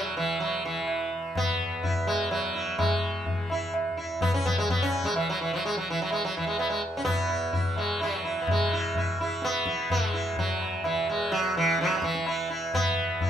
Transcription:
0.00 1.42 E2 medium
0.00 2.04 B2 soft
0.00 0.17 E3 medium
0.00 0.17 F#3 medium
0.17 0.80 E3 medium
0.17 0.40 E3 medium
0.40 0.65 F#3 medium
0.40 tabla na medium
0.65 1.09 E3 medium
0.80 2.65 E3 medium
0.88 tabla na medium
1.35 2.07 B3 medium
1.35 tabla na medium
1.35 tabla ge medium
1.43 3.88 E2 medium
1.83 2.06 E4 soft
1.83 tabla tin medium
1.83 tabla ge medium
2.04 4.50 B2 soft
2.04 2.31 G#3 medium
2.04 tabla na medium
2.31 2.78 F#3 medium
2.31 tabla na medium
2.55 2.77 E4 soft
2.65 3.27 E3 soft
2.78 3.46 G#3 medium
2.78 tabla na medium
2.78 tabla ge medium
3.26 5.12 E3 medium
3.26 tabla tin medium
3.26 tabla ge medium
3.50 3.73 E4 soft
3.50 tabla na medium
3.74 tabla na medium
3.89 6.36 E2 medium
3.97 4.19 E4 soft
4.21 4.34 B3 medium
4.21 tabla na medium
4.21 tabla ge medium
4.34 4.46 C#4 medium
4.45 4.58 B3 medium
4.45 tabla ge soft
4.50 6.97 B2 medium
4.58 4.70 G#3 medium
4.69 4.82 B3 medium
4.69 tabla tin medium
4.69 tabla ge medium
4.82 5.06 C#4 medium
4.93 tabla na medium
5.04 5.16 G#3 medium
5.04 tabla ke medium
5.12 5.75 E3 medium
5.12 5.28 E3 medium
5.12 tabla na medium
5.30 5.41 F#3 medium
5.41 5.53 E3 medium
5.53 5.65 F#3 medium
5.63 5.77 G#3 medium
5.63 tabla tin medium
5.75 7.60 E3 medium
5.75 5.89 F#3 medium
5.90 6.01 E3 medium
6.02 6.12 F#3 medium
6.11 6.24 G#3 medium
6.11 tabla na medium
6.25 6.36 F#3 medium
6.35 10.32 E2 medium
6.35 6.46 E3 medium
6.35 tabla na medium
6.47 6.59 G#3 medium
6.58 6.69 B3 medium
6.58 tabla na medium
6.70 6.81 G#3 medium
6.97 8.49 B2 medium
6.97 7.04 C#4 medium
7.05 7.79 B3 medium
7.05 7.27 E4 soft
7.05 tabla na medium
7.05 tabla ge medium
7.29 7.51 E4 soft
7.53 7.75 E4 soft
7.53 tabla tin medium
7.53 tabla ge medium
7.60 8.22 E3 medium
7.77 8.02 G#3 medium
7.77 tabla na medium
8.00 8.41 F#3 medium
8.00 8.23 E4 soft
8.00 tabla na medium
8.22 9.09 E3 medium
8.22 8.46 E4 soft
8.42 8.48 B3 soft
8.47 10.94 B2 soft
8.47 9.17 G#3 medium
8.47 tabla na medium
8.47 tabla ge medium
8.73 8.94 E4 soft
8.95 9.19 E4 soft
8.95 tabla tin medium
8.95 tabla ge medium
9.09 9.72 E3 medium
9.19 9.42 E4 soft
9.19 tabla na medium
9.42 9.91 B3 loud
9.42 tabla te medium
9.54 tabla te medium
9.66 9.89 E4 soft
9.66 tabla ke medium
9.72 11.55 E3 soft
9.79 tabla te medium
9.90 10.38 G#3 medium
9.90 tabla na medium
9.90 tabla ge medium
10.14 10.36 E4 soft
10.33 12.79 E2 medium
10.37 10.85 F#3 medium
10.37 tabla tin medium
10.37 tabla ge medium
10.61 tabla na medium
10.84 11.09 E3 medium
10.84 tabla na medium
10.94 13.30 B2 medium
11.08 11.31 G#3 medium
11.08 tabla na medium
11.32 11.56 F#3 medium
11.32 tabla tin medium
11.55 12.18 E3 medium
11.55 11.81 E3 medium
11.79 11.95 F#3 medium
11.79 tabla te medium
11.90 tabla te medium
11.97 12.03 F#3 medium
12.02 12.47 E3 medium
12.02 tabla ke medium
12.15 13.30 E3 medium
12.15 tabla te medium
12.26 12.49 E4 soft
12.26 tabla na medium
12.50 12.72 E4 soft
12.74 13.30 B3 medium
12.74 tabla na medium
12.74 tabla ge medium
12.79 13.30 E2 medium
13.21 13.30 E4 soft
13.21 tabla tin medium
13.21 tabla ge medium

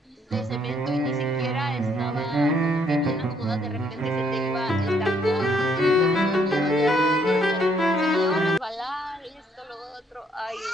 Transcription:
0.31 0.39 A2 medium
0.50 0.70 B2 medium
0.69 0.88 C3 medium
0.86 1.07 D3 medium
1.05 1.43 C3 medium
1.42 1.80 B2 medium
1.78 1.95 A2 medium
1.96 2.13 B2 medium
2.14 2.21 C3 medium
2.32 2.53 D3 medium
2.51 2.87 E3 medium
2.87 2.95 D3 medium
3.05 3.13 C3 medium
3.23 3.31 B2 medium
3.41 3.61 A2 medium
3.60 3.77 G#2 medium
3.78 3.85 B2 medium
3.96 4.70 C3 medium
4.69 5.43 G2 medium
4.69 4.76 E4 medium
4.87 4.94 F#4 medium
5.05 5.13 G4 medium
5.23 5.41 A4 medium
5.42 5.59 B2 medium
5.42 5.78 G4 medium
5.60 5.80 C3 medium
5.78 5.96 D3 soft
5.78 6.14 F#4 medium
5.96 6.16 E3 medium
6.14 6.50 G3 medium
6.14 6.22 E4 medium
6.33 6.41 F#4 medium
6.51 6.89 D3 medium
6.51 6.58 G4 medium
6.69 6.89 A4 medium
6.87 7.25 D#3 medium
6.87 7.23 B4 medium
7.23 8.34 F#3 medium
7.23 7.41 A4 medium
7.42 7.49 G4 medium
7.60 7.67 F#4 medium
7.79 7.95 E4 medium
7.96 8.15 D#4 medium
8.14 8.32 F#4 medium
8.32 8.57 E3 medium
8.32 8.57 G4 medium

